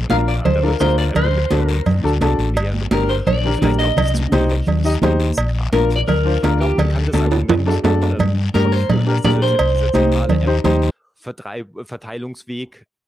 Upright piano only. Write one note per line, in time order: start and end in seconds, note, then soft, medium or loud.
0.10 0.29 D4 medium
0.10 0.29 F4 medium
0.10 0.29 A#4 medium
0.63 0.69 D4 medium
0.63 0.69 F4 medium
0.63 0.69 A#4 medium
0.80 1.05 D4 medium
0.80 1.05 F4 medium
0.80 1.05 A#4 medium
1.51 1.69 D4 medium
1.51 1.69 F#4 medium
1.51 1.70 A4 medium
2.03 2.10 D4 medium
2.03 2.10 F#4 medium
2.03 2.10 A4 medium
2.21 2.46 D4 medium
2.21 2.46 F#4 medium
2.21 2.46 A4 medium
2.91 3.10 D4 medium
2.91 3.10 G4 medium
2.91 3.10 A#4 medium
3.44 3.51 D4 medium
3.44 3.51 G4 medium
3.44 3.51 A#4 medium
3.61 3.86 D4 medium
3.61 3.86 G4 medium
3.61 3.87 A#4 medium
4.32 4.51 D#4 medium
4.32 4.51 G4 medium
4.32 4.51 C5 medium
4.84 4.91 D#4 medium
4.84 4.91 G4 medium
4.84 4.91 D#5 medium
5.02 5.27 D#4 medium
5.02 5.27 G4 medium
5.02 5.27 C5 loud
5.73 5.91 D4 medium
5.73 5.91 F4 medium
5.73 5.92 A#4 medium
6.25 6.32 D4 medium
6.25 6.32 F4 medium
6.25 6.32 C5 medium
6.42 6.67 D4 medium
6.42 6.68 F4 medium
6.42 6.68 A#4 medium
7.13 7.32 D4 medium
7.13 7.32 F#4 medium
7.13 7.32 A4 medium
7.66 7.72 D4 medium
7.66 7.73 F#4 medium
7.66 7.73 A4 medium
7.84 8.08 D4 medium
7.84 8.08 F#4 medium
7.84 8.09 A4 medium
8.54 8.73 D4 medium
8.54 8.73 G4 medium
8.54 8.73 A#4 medium
9.06 9.13 D4 medium
9.06 9.13 G4 medium
9.06 9.13 A#4 medium
9.24 9.49 D4 medium
9.24 9.49 G4 medium
9.24 9.49 A#4 medium
9.94 10.13 D#4 medium
9.94 10.13 G4 medium
9.94 10.13 C5 medium
10.47 10.53 D#4 medium
10.47 10.54 G4 medium
10.47 10.54 C5 medium
10.64 10.89 D#4 medium
10.64 10.89 G4 medium
10.64 10.90 C5 loud